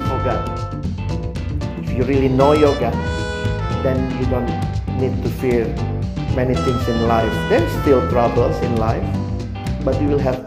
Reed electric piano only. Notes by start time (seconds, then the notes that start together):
0.33 D4 F4 A4 B4
1.10 D4 F4 A4 B4
1.61 D4 F4 A4 D5
1.87 D4 F4 A4 D5
2.28 D4 E4 G#4 B4
2.91 D4 E4 G#4 B4
3.70 D4 E4 G#4 B4
4.36 B3 D4 F4 A4
4.99 B3 D4 F4 G4
5.52 F5
5.78 B3 D4 F4 A4 D5
6.43 B3 D4 E4 G#4
7.07 B3 D4 E4 G#4
7.84 B3 D4 E4 G#4
8.51 B3 D4 F4 A4
9.14 B3 D4 F4 B4
9.66 D5
9.91 B3 D4 F4 A4 G5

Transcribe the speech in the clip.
for God. If you really know your God, then you don't need to fear many things in life. There's still troubles in life, but you will have